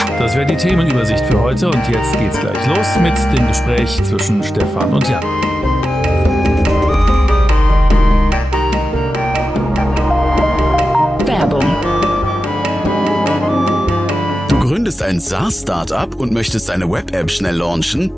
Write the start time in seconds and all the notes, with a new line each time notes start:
Already playing: F2
0.07 G#2 D#3 D#4 F5, high bongo, high timbale, claves
0.29 high conga
0.49 G#2 C4 C5 D#5, high bongo, high conga, high timbale, low timbale
0.69 C2 G#3 G#4, high bongo, high conga, high timbale
0.89 G#2 D#5, high bongo, high conga, high timbale, claves
1.10 D#3 D#4, high bongo, high conga
1.31 C2 G#3 G#4, high bongo, low bongo, high conga, high timbale, low timbale
1.52 D#4 D#5, high bongo, high conga
1.72 A#2 G5, high bongo, high conga, high timbale, claves
1.92 D#3 G3 G4 A#5, high conga, high timbale
2.13 D#4 D#5, high bongo, high conga, high timbale, low timbale, claves
2.33 G2 D3 A#3 A#4 A#5, high bongo, high conga
2.54 A#2 G5, high bongo, high conga, high timbale
2.75 D#4 D#5, high bongo, high conga, high timbale, claves
2.95 C2 A#3 A#4, high bongo, low bongo, high conga, low timbale
3.16 high bongo, high conga, high timbale
3.36 A#2 D#3 D#4 G5, high bongo, high conga, high timbale, claves
3.58 high conga
3.78 A#3 A#4, high bongo, high conga, high timbale, low timbale
3.98 G2 G3 G4, high bongo, high conga, high timbale
4.19 high bongo, high conga, high timbale, claves
4.39 D#3 D#4, high bongo, high conga
4.60 F2 G3 G4, high bongo, high conga, high timbale, low timbale
4.81 D#4 D#5, low bongo, high conga, high timbale
4.95 low timbale
5.01 C3 G#5, high bongo, high conga, high timbale, claves
5.22 D#3 G#3 G#4 C6, high conga, high timbale
5.43 D#4 D#5, high bongo, high conga, high timbale, low timbale, claves
5.63 C2 D#3 C4 C5 C6, high bongo, high conga
5.83 C3 G#5, high bongo, high conga, high timbale
6.04 D#4 D#5, high bongo, high conga, high timbale, claves
6.24 F2 C3 C4 C5 G#5, high bongo, low bongo, high conga, low timbale
6.46 high bongo, high conga, high timbale
6.65 D#3 D#4 C6, high bongo, high conga, high timbale, claves
6.87 G#3 D#6, high conga
7.07 C4 C5, high bongo, high conga, high timbale, low timbale
7.28 C2 G3 G#3 G#4 D#6, high bongo, high conga, high timbale
7.49 D#3 C6, high bongo, high conga, high timbale, claves
7.69 D#3 D#4, high bongo, high conga
7.90 C2 D#3 G#3 G#4 C6, high bongo, low bongo, high conga, high timbale, low timbale
8.11 D#4 D#5, high bongo, high conga
8.32 A#2 G5, high bongo, high timbale, claves
8.52 D#3 G3 G4 A#5, high conga, high timbale
8.72 D#4 D#5, high bongo, high conga, high timbale, low timbale, claves
8.93 C2 D3 A#3 A#4 A#5, high bongo, high conga
9.14 A#2 G5, high bongo, high conga, high timbale
9.34 D#4 D#5, high bongo, high conga, high timbale, claves
9.54 C2 A#3 A#4, high bongo, low bongo, high conga, low timbale
9.76 A#2 G5, high bongo, high conga, high timbale
9.89 D3 A#5
9.96 D#3 D#4 C6, high bongo, high conga, high timbale, claves
10.17 high conga
10.37 A#3 A#4, high bongo, high conga, high timbale, low timbale
10.57 C2 G3 G4, high bongo, high conga, high timbale
10.78 high bongo, high conga, high timbale, claves
10.99 D#3 D#4, high bongo, high conga
11.19 G1 G3 G4, high bongo, low bongo, high conga, high timbale, low timbale
11.40 D4 D5, high bongo, high conga, high timbale
11.61 D3 B5, high bongo, high conga, high timbale, claves
11.82 F3 F4 D6, high conga, high timbale
12.02 D4 D5, high bongo, high conga, high timbale, low timbale, claves
12.22 G2 F3 G3 G4 D6, high bongo, high conga
12.43 D3 B5, high bongo, high conga, high timbale
12.63 D4 D5, high bongo, high conga, high timbale, claves
12.84 G2 D3 G3 G4 B5, high bongo, low bongo, high conga, low timbale
13.05 high bongo, high conga, high timbale
13.25 D3 D4 B5, high bongo, high conga, high timbale, claves
13.40 D#3 C6
13.46 F3 D6, high conga
13.67 G3 G4, high bongo, high conga, high timbale, low timbale
13.87 G2 F3 F4 D6, high bongo, high conga, high timbale
14.08 D3 B5, high bongo, high conga, high timbale, claves
14.29 D3 D4, high bongo, high conga
14.49 C2 D3 F3 F4 B5, high bongo, low bongo, high conga, high timbale, low timbale